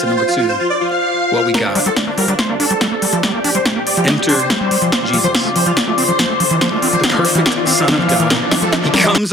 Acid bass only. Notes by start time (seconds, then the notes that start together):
1.75 G3
1.86 G3
2.07 A#3
2.18 G3
2.28 G3
2.49 A#3
2.60 D4
2.70 G3
2.81 G3
2.92 A#3
3.02 G3
3.13 F3
3.23 G3
3.34 A#3
3.44 D4
3.55 G3
3.65 D4
3.76 A#3
3.97 F3
4.08 G4
4.29 D4
4.50 G3
4.61 G3
4.71 G3
4.82 F3
5.13 F3
5.24 F3
5.45 A3
5.56 F3
5.66 F3
5.87 A3
5.98 C4
6.08 F3
6.19 F3
6.30 A3
6.40 F3
6.51 E3
6.61 F3
6.72 A3
6.82 C4
6.93 F3
7.03 C4
7.14 A3
7.35 E3
7.46 F4
7.67 C4
7.88 F3
7.99 F3
8.09 F3
8.20 E3
8.51 G3
8.62 G3
8.83 A#3
8.94 G3
9.04 G3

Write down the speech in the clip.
to number two what we got. Enter Jesus, the perfect Son of God he comes